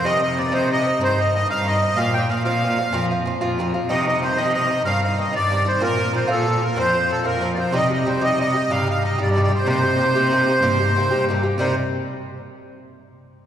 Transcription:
0.03 bouzouki G2 D#3 C4 D#4, cello C3, accordion D#5
0.21 bouzouki D#3 C4 D#4, accordion D#5
0.37 bouzouki G2 D#3 C4 D#4, accordion D5
0.52 bouzouki G2 D#3 C4 D#4, cello C3, accordion C5
0.70 bouzouki G2 D#3 C4 D#4, accordion D#5
0.85 bouzouki D#3 C4 D#4
1.00 cello G2, bouzouki G2 D#3 C4 D#4
1.04 accordion C5
1.18 bouzouki D#3 C4 D#4, accordion D#5
1.34 bouzouki G2 D#3 C4 D#4, accordion D#5
1.48 cello G2, bouzouki G2 D#3 C4 D#4, accordion F5
1.67 bouzouki G2 D#3 C4 D#4, accordion D#5
1.81 bouzouki D#3 C4 D#4
1.96 cello A#2, bouzouki A#2 F3 C4 F4, accordion F5
2.14 bouzouki F3 C4 F4, accordion G5
2.29 bouzouki A#2 F3 C4 F4, accordion F5
2.44 cello A#2, bouzouki A#2 F3 C4 F4, accordion F5
2.62 bouzouki A#2 F3 C4 F4
2.78 bouzouki F3 C4 F4
2.92 cello F2, bouzouki A#2 F3 C4 F4
3.11 bouzouki F3 C4 F4
3.25 bouzouki A#2 F3 C4 F4
3.41 cello F2, bouzouki A#2 F3 C4 F4
3.59 bouzouki A#2 F3 C4 F4
3.74 bouzouki F3 C4 F4
3.89 bouzouki G2 D#3 C4 D#4, cello C3, accordion D#5
4.06 bouzouki D#3 C4 D#4, accordion D#5
4.22 bouzouki G2 D#3 C4 D#4, accordion C5
4.36 bouzouki G2 D#3 C4 D#4, cello C3, accordion D#5
4.54 bouzouki G2 D#3 C4 D#4, accordion D#5
4.70 bouzouki D#3 C4 D#4
4.84 cello G2, bouzouki G2 D#3 C4 D#4, accordion F5
5.03 bouzouki D#3 C4 D#4, accordion F5
5.17 bouzouki G2 D#3 C4 D#4, accordion D#5
5.33 cello G2, bouzouki G2 D#3 C4 D#4, accordion D5
5.51 bouzouki G2 D#3 C4 D#4
5.65 bouzouki D#3 C4 D#4, accordion C5
5.80 bouzouki A#2 F3 C4 F4, cello A#2, accordion A#4
5.97 bouzouki F3 C4 F4
6.13 bouzouki A#2 F3 C4 F4, accordion C5
6.28 cello A#2, bouzouki A#2 F3 C4 F4, accordion A4
6.46 bouzouki A#2 F3 C4 F4
6.62 bouzouki F3 C4 F4, accordion A#4
6.76 cello F2, bouzouki A#2 F3 C4 F4, accordion C5
6.93 bouzouki F3 C4 F4
7.09 bouzouki A#2 F3 C4 F4, accordion A4
7.24 cello F2, bouzouki A#2 F3 C4 F4, accordion A#4
7.41 bouzouki A#2 F3 C4 F4
7.54 bouzouki C4 F4, accordion D5
7.59 bouzouki F3, accordion C5
7.72 bouzouki C3 G3 D#4 G4, cello C3, accordion D#5
7.90 bouzouki G3 D#4 G4, accordion D#5
8.05 bouzouki C3 G3 D#4 G4, accordion C5
8.21 cello C3, bouzouki C3 G3 D#4 G4, accordion D#5
8.38 bouzouki C3 G3 D#4 G4, accordion D#5
8.54 bouzouki G3 D#4 G4
8.70 cello G2, bouzouki C3 G3 D#4 G4, accordion F5
8.88 bouzouki G3 D#4 G4, accordion F5
9.03 bouzouki C3 G3 D#4 G4, accordion D#5
9.18 cello G2, bouzouki C3 G3 D#4 G4, accordion D5
9.31 accordion D5
9.36 bouzouki C3 G3 D#4 G4
9.43 accordion D5
9.50 bouzouki G3 D#4 G4
9.55 accordion C5
9.66 cello C3, bouzouki C3 A#3 D#4 G4, accordion C5
9.83 bouzouki A#3 D#4 G4
9.99 bouzouki C3 A#3 D#4 G4
10.14 cello C3, bouzouki C3 A#3 D#4 G4
10.32 bouzouki C3 A#3 D#4 G4
10.48 bouzouki A#3 D#4 G4
10.61 cello G2, bouzouki C3 A#3 D#4 G4
10.79 bouzouki A#3 D#4 G4
10.96 bouzouki C3 A#3 D#4 G4
11.10 cello G2, bouzouki C3 A#3 D#4 G4
11.29 bouzouki C3 A#3 D#4 G4
11.43 bouzouki A#3 D#4 G4
11.58 bouzouki C3 G3 D#4 A#4, cello C3, accordion C5

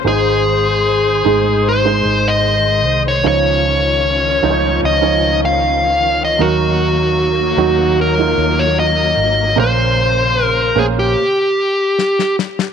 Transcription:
Already playing: string section C5
0.04 fingered electric bass G#1, grand piano G#2 G#3 D#4 C5, string section D#3 G#3, lead electric guitar G#4
1.25 fingered electric bass G#1, grand piano G#3 D#4 G#4
1.69 lead electric guitar C5
1.85 grand piano G#3 D#4 C5
2.05 fingered electric bass G#1
2.28 lead electric guitar D#5
2.85 fingered electric bass C2
3.08 lead electric guitar C#5
3.23 fingered electric bass C#2, grand piano C#3 F3 D#4 C#5, string section F3 C#4
3.27 lead electric guitar C#5
4.42 fingered electric bass C#2, grand piano F3 D#4 C5
4.50 grand piano C#5
4.82 fingered electric bass C#2, lead electric guitar D#5
5.02 grand piano F3 D#4 C#5
5.45 lead electric guitar F5
6.25 lead electric guitar D#5
6.39 fingered electric bass D#2, grand piano D#3 F#3 D#4 A#4, string section F#3 A#3, lead electric guitar F#4
7.57 fingered electric bass D#2, grand piano F#3 D#4 F#4
8.01 lead electric guitar A#4
8.17 grand piano F#3 D#4 F4
8.38 fingered electric bass D#2
8.59 lead electric guitar C#5
8.79 lead electric guitar D#5
9.17 fingered electric bass G#1
9.56 fingered electric bass A#1, grand piano A#2 A#3 C#4 C5, string section C#3 C5, lead electric guitar C5
10.43 lead electric guitar A#4
10.76 fingered electric bass A#1, grand piano A#3 C#4 C5, lead electric guitar G#4
10.99 lead electric guitar G4
11.99 snare
12.19 snare
12.39 snare
12.59 snare

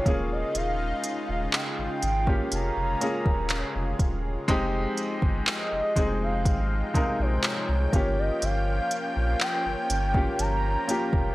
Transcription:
Already playing: analog synth pad G#3 F4, soft synth lead C#5
0.05 sub bass D#1, analog synth pad C#3 D#4, grand piano A#3 C#4 F4 G#4, kick, closed hi-hat
0.32 soft synth lead D#5
0.55 sub bass D#1, soft synth lead F5, closed hi-hat
1.04 closed hi-hat
1.29 sub bass D#1, soft synth lead F5
1.53 soft synth lead G5, clap, closed hi-hat
1.78 sub bass G#1
2.02 sub bass G#1, analog synth pad C#4, closed hi-hat
2.26 grand piano A#3 C#4 F4 G4, kick
2.52 sub bass F1, soft synth lead A#5, closed hi-hat
2.77 sub bass F1
3.00 grand piano A#3 C#4 F4 G#4, closed hi-hat
3.26 sub bass D#1, kick
3.50 clap, closed hi-hat
3.75 sub bass F1
3.99 sub bass D#1, kick, closed hi-hat
4.48 sub bass F1, analog synth pad F3 D#4 G5, grand piano G#3 C4 D#4 G4, kick, closed hi-hat
4.97 closed hi-hat
5.22 sub bass G1, kick
5.47 soft synth lead D#5, clap, closed hi-hat
5.72 sub bass F1
5.96 sub bass F1, grand piano G#3 C4 D#4 G#4, kick, closed hi-hat
6.22 soft synth lead F5
6.45 sub bass G#1, kick, closed hi-hat
6.94 grand piano C3 G#3 D#4 A#4, kick, closed hi-hat
7.19 sub bass A#1, soft synth lead C5
7.43 soft synth lead C#5, clap, closed hi-hat
7.69 sub bass C2
7.92 sub bass G1, grand piano A#3 C#4 F4 G4, analog synth pad A#3 C#4, kick, closed hi-hat
8.19 soft synth lead D#5
8.42 sub bass G1, soft synth lead F5, closed hi-hat
8.91 closed hi-hat
9.16 sub bass A#1, soft synth lead F5
9.40 soft synth lead G5, clap, closed hi-hat
9.66 sub bass G1
9.90 sub bass G1, closed hi-hat
10.14 grand piano A#3 C#4 F4 G4, kick
10.39 sub bass G1, soft synth lead A#5, closed hi-hat
10.87 grand piano A#3 C#4 F4 G4, closed hi-hat
11.13 sub bass F1, kick

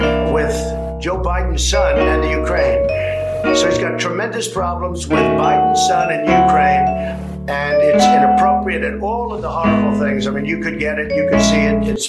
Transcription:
Already playing: upright bass C2
0.00 hollow-body jazz guitar E3 A#3 D4, vibraphone E5
1.13 upright bass B1
1.73 vibraphone C#5
1.96 upright bass C2, hollow-body jazz guitar A#3 D#4
2.00 hollow-body jazz guitar F#4, vibraphone D#5
2.57 vibraphone C#5
2.84 upright bass F#1
2.89 vibraphone D#5
3.44 hollow-body jazz guitar A#3 D#4 F#4
3.49 vibraphone C#5
3.71 upright bass A#2
4.56 upright bass D#2
5.11 hollow-body jazz guitar D#3 A3 C#4
5.17 hollow-body jazz guitar F#4, vibraphone E5
5.44 vibraphone F#5
5.99 vibraphone E5, muted upright bass stroke
6.27 upright bass D2, hollow-body jazz guitar D3 F#3 C4 E4
6.31 vibraphone F#5
6.87 vibraphone E5
7.71 vibraphone D5
7.93 upright bass C#2, hollow-body jazz guitar G#3
7.99 hollow-body jazz guitar B3 E4, vibraphone F#5
9.38 upright bass B1
9.64 upright bass G#1, hollow-body jazz guitar G#3 B3 E4
10.77 upright bass C#2
11.05 upright bass F2
11.10 vibraphone C#5
11.32 upright bass A#1, hollow-body jazz guitar G#3 C#4 E4
11.37 vibraphone E5

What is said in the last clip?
with Joe Biden's son and the Ukraine. So he's got tremendous problems with Biden's son and Ukraine and it's inappropriate and all of the horrible things. I mean, you could get it, you could see it. It's